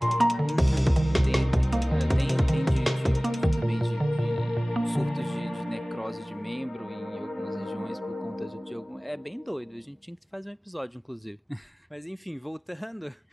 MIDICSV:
0, 0, Header, 1, 6, 480
1, 0, Start_track
1, 0, Key_signature, -3, "minor"
1, 0, Tempo, 379747
1, 738, Time_signature, 4, 2, 24, 8
1, 14873, End_track
2, 0, Start_track
2, 0, Title_t, "Grand piano"
2, 0, Program_c, 0, 0
2, 10, Note_on_c, 0, 84, 70
2, 193, Note_off_c, 0, 84, 0
2, 260, Note_on_c, 0, 82, 87
2, 439, Note_off_c, 0, 82, 0
2, 14873, End_track
3, 0, Start_track
3, 0, Title_t, "String section"
3, 0, Program_c, 1, 48
3, 0, Note_on_c, 1, 53, 91
3, 0, Note_on_c, 1, 58, 83
3, 0, Note_on_c, 1, 62, 84
3, 0, Note_on_c, 1, 70, 99
3, 687, Note_off_c, 1, 70, 0
3, 699, Note_off_c, 1, 53, 0
3, 699, Note_off_c, 1, 58, 0
3, 699, Note_off_c, 1, 62, 0
3, 738, Note_on_c, 1, 63, 81
3, 739, Note_on_c, 1, 55, 87
3, 739, Note_on_c, 1, 60, 82
3, 739, Note_on_c, 1, 70, 98
3, 4540, Note_off_c, 1, 55, 0
3, 4540, Note_off_c, 1, 60, 0
3, 4540, Note_off_c, 1, 63, 0
3, 4577, Note_on_c, 1, 58, 81
3, 4578, Note_on_c, 1, 53, 88
3, 4578, Note_on_c, 1, 62, 82
3, 8368, Note_off_c, 1, 70, 0
3, 8379, Note_off_c, 1, 53, 0
3, 8379, Note_off_c, 1, 58, 0
3, 8380, Note_off_c, 1, 62, 0
3, 8417, Note_on_c, 1, 60, 78
3, 8417, Note_on_c, 1, 63, 76
3, 8418, Note_on_c, 1, 55, 84
3, 8418, Note_on_c, 1, 70, 92
3, 12205, Note_off_c, 1, 60, 0
3, 12205, Note_off_c, 1, 63, 0
3, 12206, Note_off_c, 1, 55, 0
3, 12206, Note_off_c, 1, 70, 0
3, 14873, End_track
4, 0, Start_track
4, 0, Title_t, "Synth pluck"
4, 0, Program_c, 2, 84
4, 0, Note_on_c, 2, 50, 77
4, 23, Note_on_c, 2, 46, 77
4, 255, Note_on_c, 2, 58, 108
4, 481, Note_off_c, 2, 50, 0
4, 496, Note_on_c, 2, 50, 82
4, 737, Note_off_c, 2, 50, 0
4, 737, Note_off_c, 2, 58, 0
4, 739, Note_on_c, 2, 48, 93
4, 740, Note_off_c, 2, 46, 0
4, 963, Note_off_c, 2, 48, 0
4, 978, Note_on_c, 2, 48, 76
4, 1217, Note_on_c, 2, 51, 83
4, 1444, Note_off_c, 2, 48, 0
4, 1459, Note_on_c, 2, 48, 88
4, 1681, Note_off_c, 2, 48, 0
4, 1696, Note_on_c, 2, 48, 72
4, 1924, Note_off_c, 2, 48, 0
4, 1939, Note_on_c, 2, 48, 76
4, 2182, Note_on_c, 2, 58, 97
4, 2401, Note_off_c, 2, 51, 0
4, 2417, Note_on_c, 2, 51, 75
4, 2643, Note_off_c, 2, 48, 0
4, 2658, Note_on_c, 2, 48, 87
4, 2881, Note_off_c, 2, 48, 0
4, 2896, Note_on_c, 2, 48, 76
4, 3127, Note_off_c, 2, 51, 0
4, 3142, Note_on_c, 2, 51, 79
4, 3361, Note_off_c, 2, 48, 0
4, 3376, Note_on_c, 2, 48, 89
4, 3380, Note_off_c, 2, 58, 0
4, 3605, Note_off_c, 2, 48, 0
4, 3620, Note_on_c, 2, 48, 70
4, 3845, Note_off_c, 2, 48, 0
4, 3860, Note_on_c, 2, 48, 80
4, 4098, Note_on_c, 2, 58, 95
4, 4326, Note_off_c, 2, 51, 0
4, 4342, Note_on_c, 2, 51, 81
4, 4578, Note_off_c, 2, 58, 0
4, 4578, Note_on_c, 2, 46, 89
4, 4579, Note_off_c, 2, 48, 0
4, 4580, Note_off_c, 2, 51, 0
4, 4800, Note_off_c, 2, 46, 0
4, 4815, Note_on_c, 2, 46, 83
4, 5061, Note_on_c, 2, 50, 77
4, 5276, Note_off_c, 2, 46, 0
4, 5291, Note_on_c, 2, 46, 86
4, 5521, Note_off_c, 2, 46, 0
4, 5536, Note_on_c, 2, 46, 71
4, 5759, Note_off_c, 2, 46, 0
4, 5774, Note_on_c, 2, 46, 75
4, 6017, Note_on_c, 2, 58, 91
4, 6247, Note_off_c, 2, 50, 0
4, 6262, Note_on_c, 2, 50, 77
4, 6976, Note_off_c, 2, 46, 0
4, 7217, Note_off_c, 2, 58, 0
4, 7460, Note_off_c, 2, 50, 0
4, 14873, End_track
5, 0, Start_track
5, 0, Title_t, "808-style bass"
5, 0, Program_c, 3, 38
5, 738, Note_on_c, 3, 36, 118
5, 1083, Note_off_c, 3, 36, 0
5, 1098, Note_on_c, 3, 36, 97
5, 1444, Note_off_c, 3, 36, 0
5, 1458, Note_on_c, 3, 36, 105
5, 1918, Note_off_c, 3, 36, 0
5, 1938, Note_on_c, 3, 36, 109
5, 2418, Note_on_c, 3, 39, 102
5, 2437, Note_off_c, 3, 36, 0
5, 2646, Note_off_c, 3, 39, 0
5, 14873, End_track
6, 0, Start_track
6, 0, Title_t, "Drums"
6, 22, Note_on_c, 9, 42, 83
6, 141, Note_off_c, 9, 42, 0
6, 141, Note_on_c, 9, 42, 57
6, 260, Note_off_c, 9, 42, 0
6, 260, Note_on_c, 9, 42, 75
6, 378, Note_off_c, 9, 42, 0
6, 378, Note_on_c, 9, 42, 81
6, 504, Note_off_c, 9, 42, 0
6, 616, Note_on_c, 9, 42, 61
6, 737, Note_off_c, 9, 42, 0
6, 737, Note_on_c, 9, 42, 83
6, 737, Note_on_c, 9, 49, 91
6, 738, Note_on_c, 9, 36, 110
6, 856, Note_off_c, 9, 42, 0
6, 856, Note_on_c, 9, 42, 63
6, 864, Note_off_c, 9, 36, 0
6, 864, Note_off_c, 9, 49, 0
6, 978, Note_off_c, 9, 42, 0
6, 978, Note_on_c, 9, 42, 86
6, 1095, Note_off_c, 9, 42, 0
6, 1095, Note_on_c, 9, 42, 55
6, 1098, Note_on_c, 9, 36, 105
6, 1217, Note_off_c, 9, 42, 0
6, 1217, Note_on_c, 9, 42, 69
6, 1224, Note_off_c, 9, 36, 0
6, 1344, Note_off_c, 9, 42, 0
6, 1458, Note_on_c, 9, 36, 92
6, 1458, Note_on_c, 9, 38, 95
6, 1459, Note_on_c, 9, 42, 79
6, 1574, Note_off_c, 9, 42, 0
6, 1574, Note_on_c, 9, 42, 53
6, 1584, Note_off_c, 9, 38, 0
6, 1585, Note_off_c, 9, 36, 0
6, 1698, Note_on_c, 9, 38, 115
6, 1700, Note_off_c, 9, 42, 0
6, 1700, Note_on_c, 9, 42, 89
6, 1824, Note_off_c, 9, 38, 0
6, 1827, Note_off_c, 9, 42, 0
6, 1938, Note_on_c, 9, 36, 96
6, 1943, Note_on_c, 9, 42, 78
6, 2061, Note_off_c, 9, 42, 0
6, 2061, Note_on_c, 9, 42, 57
6, 2065, Note_off_c, 9, 36, 0
6, 2181, Note_off_c, 9, 42, 0
6, 2181, Note_on_c, 9, 42, 72
6, 2298, Note_off_c, 9, 42, 0
6, 2298, Note_on_c, 9, 42, 76
6, 2425, Note_off_c, 9, 42, 0
6, 2537, Note_on_c, 9, 42, 59
6, 2658, Note_off_c, 9, 42, 0
6, 2658, Note_on_c, 9, 36, 108
6, 2658, Note_on_c, 9, 42, 84
6, 2776, Note_off_c, 9, 42, 0
6, 2776, Note_on_c, 9, 42, 64
6, 2784, Note_off_c, 9, 36, 0
6, 2898, Note_off_c, 9, 42, 0
6, 2898, Note_on_c, 9, 42, 86
6, 3015, Note_off_c, 9, 42, 0
6, 3015, Note_on_c, 9, 42, 53
6, 3018, Note_on_c, 9, 36, 104
6, 3137, Note_off_c, 9, 42, 0
6, 3137, Note_on_c, 9, 42, 70
6, 3144, Note_off_c, 9, 36, 0
6, 3263, Note_off_c, 9, 42, 0
6, 3378, Note_on_c, 9, 36, 91
6, 3379, Note_on_c, 9, 42, 77
6, 3494, Note_off_c, 9, 42, 0
6, 3494, Note_on_c, 9, 42, 51
6, 3505, Note_off_c, 9, 36, 0
6, 3618, Note_on_c, 9, 38, 116
6, 3620, Note_off_c, 9, 42, 0
6, 3621, Note_on_c, 9, 42, 86
6, 3745, Note_off_c, 9, 38, 0
6, 3747, Note_off_c, 9, 42, 0
6, 3859, Note_on_c, 9, 36, 92
6, 3864, Note_on_c, 9, 42, 79
6, 3982, Note_off_c, 9, 42, 0
6, 3982, Note_on_c, 9, 42, 55
6, 3985, Note_off_c, 9, 36, 0
6, 4101, Note_off_c, 9, 42, 0
6, 4101, Note_on_c, 9, 42, 71
6, 4219, Note_off_c, 9, 42, 0
6, 4219, Note_on_c, 9, 42, 73
6, 4337, Note_on_c, 9, 36, 99
6, 4346, Note_off_c, 9, 42, 0
6, 4457, Note_on_c, 9, 42, 58
6, 4464, Note_off_c, 9, 36, 0
6, 4583, Note_off_c, 9, 42, 0
6, 14873, End_track
0, 0, End_of_file